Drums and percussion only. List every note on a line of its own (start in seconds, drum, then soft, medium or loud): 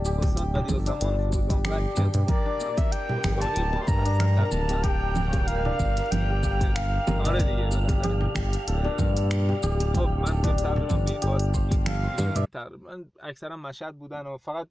0.05 high bongo soft
0.05 shaker medium
0.22 kick loud
0.22 closed hi-hat soft
0.22 high bongo medium
0.22 high conga medium
0.22 shaker soft
0.37 closed hi-hat medium
0.37 shaker soft
0.55 low conga loud
0.69 kick medium
0.69 high conga medium
0.69 low conga medium
0.69 shaker medium
0.86 closed hi-hat soft
0.86 shaker soft
1.01 closed hi-hat medium
1.01 shaker soft
1.33 kick medium
1.33 shaker medium
1.50 kick loud
1.50 closed hi-hat soft
1.50 shaker soft
1.65 finger snap medium
1.65 closed hi-hat soft
1.65 low conga medium
1.65 shaker soft
1.96 high bongo medium
1.96 high conga medium
1.96 shaker medium
2.14 closed hi-hat soft
2.14 low conga medium
2.14 shaker soft
2.28 kick loud
2.28 closed hi-hat soft
2.28 low conga medium
2.28 shaker soft
2.60 high bongo soft
2.60 shaker medium
2.77 kick loud
2.77 closed hi-hat soft
2.77 high bongo medium
2.77 high conga medium
2.77 shaker soft
2.92 closed hi-hat medium
2.92 shaker soft
3.09 low conga loud
3.24 finger snap medium
3.24 kick medium
3.24 high conga medium
3.24 low conga medium
3.24 shaker medium
3.42 closed hi-hat soft
3.42 shaker soft
3.56 closed hi-hat soft
3.56 shaker soft
3.73 high bongo medium
3.87 kick loud
3.87 high conga medium
3.87 shaker medium
4.05 closed hi-hat soft
4.05 shaker soft
4.20 finger snap medium
4.20 closed hi-hat medium
4.20 low conga medium
4.20 shaker soft
4.37 high bongo soft
4.37 low conga medium
4.51 high conga medium
4.51 shaker medium
4.69 closed hi-hat soft
4.69 high bongo medium
4.69 shaker soft
4.84 kick loud
4.84 closed hi-hat medium
4.84 shaker soft
5.16 high bongo soft
5.16 low conga medium
5.16 shaker medium
5.33 kick loud
5.33 closed hi-hat soft
5.33 high bongo medium
5.33 high conga medium
5.33 shaker soft
5.48 closed hi-hat medium
5.48 shaker soft
5.65 low conga medium
5.79 kick medium
5.79 high conga medium
5.79 shaker medium
5.97 closed hi-hat soft
5.97 shaker soft
6.12 closed hi-hat medium
6.12 low conga medium
6.12 shaker soft
6.44 kick medium
6.44 shaker medium
6.61 kick loud
6.61 closed hi-hat soft
6.61 shaker soft
6.76 finger snap medium
6.76 closed hi-hat medium
6.76 shaker soft
7.07 high bongo medium
7.07 high conga medium
7.07 low conga medium
7.07 shaker medium
7.25 closed hi-hat soft
7.25 low conga medium
7.25 shaker soft
7.39 kick loud
7.39 closed hi-hat medium
7.39 shaker soft
7.71 high bongo soft
7.71 shaker medium
7.88 kick loud
7.88 closed hi-hat soft
7.88 high bongo medium
7.88 high conga medium
7.88 shaker soft
8.04 closed hi-hat medium
8.04 low conga medium
8.04 shaker soft
8.21 low conga medium
8.35 finger snap medium
8.35 kick medium
8.35 high conga medium
8.35 shaker medium
8.53 closed hi-hat soft
8.53 shaker soft
8.68 closed hi-hat medium
8.68 shaker soft
8.84 high bongo soft
8.98 kick loud
8.98 high conga medium
8.98 low conga medium
8.98 shaker medium
9.17 closed hi-hat soft
9.17 shaker soft
9.31 finger snap medium
9.31 closed hi-hat medium
9.31 shaker soft
9.49 high bongo soft
9.49 low conga medium
9.63 high conga medium
9.63 shaker medium
9.80 closed hi-hat soft
9.80 high bongo medium
9.80 shaker soft
9.95 kick loud
9.95 closed hi-hat medium
9.95 low conga medium
9.95 shaker soft
10.26 high bongo soft
10.26 shaker medium
10.44 kick loud
10.44 closed hi-hat soft
10.44 high bongo medium
10.44 high conga medium
10.44 shaker soft
10.58 closed hi-hat medium
10.58 shaker soft
10.76 low conga medium
10.90 kick medium
10.90 high conga medium
10.90 low conga medium
10.90 shaker medium
11.07 closed hi-hat soft
11.07 shaker soft
11.22 closed hi-hat medium
11.22 shaker soft
11.39 closed hi-hat soft
11.54 kick medium
11.54 shaker medium
11.71 kick loud
11.71 closed hi-hat soft
11.71 shaker soft
11.86 finger snap medium
11.86 closed hi-hat medium
11.86 low conga medium
11.86 shaker soft
12.18 high bongo medium
12.18 high conga medium
12.18 shaker medium
12.35 closed hi-hat soft
12.35 low conga medium
12.35 shaker soft